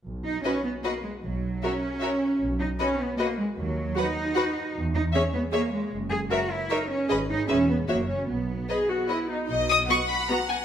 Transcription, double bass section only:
\new Staff \with { instrumentName = "Double bass section" } { \clef bass \time 3/4 \key b \major \tempo 4 = 153 b,,4 r2 | b,,4 r2 | b,,4 r2 | dis,4 r2 |
e,4 r2 | fis,,4 r2 | gis,,4 e,,4 fis,,4 | b,,4 r2 |
b,,4 r2 | }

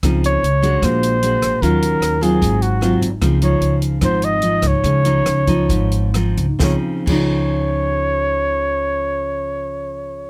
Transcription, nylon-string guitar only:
\new Staff \with { instrumentName = "Nylon-string guitar" } { \time 4/4 \key des \major \tempo 4 = 143 << { <f c' ees'>4 r8 <aes d' ges'>4. <aes d' ges'>4 | <ges des' f'>4. <ges c' f'>4. <ges c' f'>8 r8 | <f c' ees'>8 <f ees'>4. <f c' ees'>4 <f ees'>4~ | <f ees'>8 <f ees'>4 <f ees'>4. <f c' ees'>8 r8 |
<des f c' ees'>8 r8 <des f ees'>2.~ | <des f ees'>1 | } \\ { des2 bes,2 | ees2 aes,2 | des2 aes,2 | des2 aes,2 |
r1 | r1 | } >> }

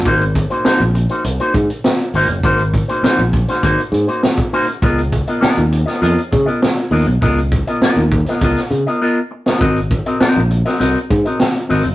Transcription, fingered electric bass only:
\new Staff \with { instrumentName = "Fingered electric bass" } { \clef bass \time 4/4 \key aes \mixolydian \tempo 4 = 100 aes,,8. r8 bes,,8 r16 c,16 r16 aes,16 r8. aes,,16 ges,,16 | aes,,8. r8 bes,,8 r16 aes,,16 r16 aes,16 r4 r16 | des,8. r8 ees,8 r16 f,16 r16 des16 r8. ees,16 ces,16 | des,8. r8 ees,8 r16 des,16 r16 des16 r4 r16 |
aes,,8. r8 bes,,8 r16 c,16 r16 aes,16 r8. aes,,16 ges,,16 | }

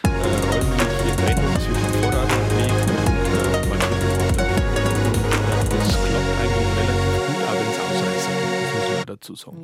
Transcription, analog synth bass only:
\new Staff \with { instrumentName = "Analog synth bass" } { \clef bass \time 4/4 \key fis \major \tempo 4 = 159 fis,,8 fis,,8 fis,,8 fis,,16 fis,,16 fis,,8 fis,,8 fis,8 fis,,16 fis,16 | gis,,8 gis,,8 gis,,8 gis,,16 gis,,16 gis,,8 gis,,8 gis,,8 gis,16 gis,,16 | fis,,8 fis,,8 fis,,8 fis,,16 fis,,16 fis,,8 fis,,8 fis,,8 fis,16 fis,,16 | gis,,8 gis,,8 gis,,8 gis,,16 gis,,16 gis,,8 gis,,8 gis,8 fis,,8~ |
fis,,2. r4 | r1 | }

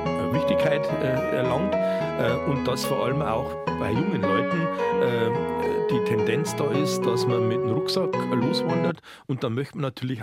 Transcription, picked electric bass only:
\new Staff \with { instrumentName = "Picked electric bass" } { \clef bass \time 4/4 \key e \lydian \tempo 4 = 108 e,8. e,16 cis,8 dis,8. r16 e,8 fis,8 dis,8 | e,8. cis,8. dis,8. r16 e,8 fis,8 fis,8~ | fis,8. fis,16 fis,8 e,8. r16 fis,8 fis,8 ais,,8 | b,,8. ais,,8. fis,,8. r16 b,,8 cis,8 b,,8 | }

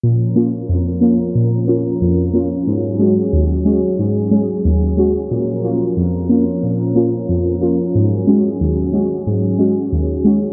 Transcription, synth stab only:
\new Staff \with { instrumentName = "Synth stab" } { \time 4/4 \key bes \minor \tempo 4 = 91 << { r8 <bes des' f'>8 r8 <bes des' f'>8 r8 <bes des' f'>8 r8 <bes des' f'>8 | r8 <aes des' ges'>8 r8 <aes des' ges'>8 r8 <aes des' aes'>8 r8 <aes des' ges'>8 | r8 <bes des' f'>8 r8 <bes des' f'>8 r8 <bes des' f'>8 r8 <bes des' f'>8 | r8 <aes des' ges'>8 r8 <aes des' ges'>8 r8 <aes des' ges'>8 r8 <aes des' ges'>8 | } \\ { bes,4 f,4 bes,4 f,4 | aes,4 ees,4 aes,4 ees,4 | bes,4 f,4 bes,4 f,4 | aes,4 ees,4 aes,4 ees,4 | } >> }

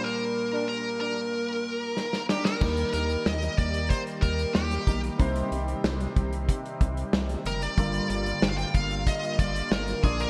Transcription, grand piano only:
<<
  \new Staff \with { instrumentName = "Grand piano" } { \time 4/4 \key g \phrygian \tempo 4 = 93 <g bes d' bes'>2.~ <g bes d' bes'>8 r8 | <g bes ees' bes'>2.~ <g bes ees' bes'>8 <g bes ees' bes'>8 | <g c' ees' c''>1 | <d g f' bes'>2.~ <d g f' bes'>8 <bes d' f' d''>8 | }
  \new Staff \with { instrumentName = "Grand piano" } { \clef bass \time 4/4 \key g \phrygian bes,4 r2. | ees4. r2 r8 | c4. r2 r8 | g,4. r2 bes,8 | }
>>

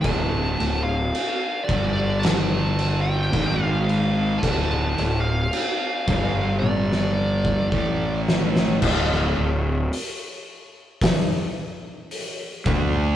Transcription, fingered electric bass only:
\new Staff \with { instrumentName = "Fingered electric bass" } { \clef bass \time 4/4 \key d \minor \tempo 4 = 55 d,,8 d,,8 r8 g,,4. gis,,4 | d,,8 d,,8 r8 g,,4. a,,4 | \key c \dorian d,,8 d,,8 r2 r8 d,8 | }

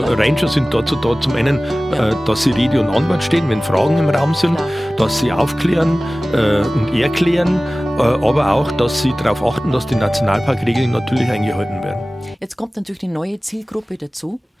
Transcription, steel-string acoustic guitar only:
\new Staff \with { instrumentName = "Steel-string acoustic guitar" } { \time 6/8 \key d \major \tempo 4. = 49 e'8 d'8 e'8 d'8 fis'8 e'8 | d'8 b8 c'8 g'8 b'8 g'8 | e'8 d'8 e'8 d'8 e'4 | d'2~ d'8 r8 |
d''8 fis''8 g''8 fis''4. | }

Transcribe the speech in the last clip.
Ranger sind dazu da zum einen, ja. äh, dass sie Rede und Antwort stehen, wenn Fragen im Raum sind, Klar. dass sie aufklären äh, und erklären, äh, aber auch, dass sie darauf achten, dass die Nationalparkregeln natürlich eingehalten werden. Jetzt kommt natürlich die neue Zielgruppe dazu.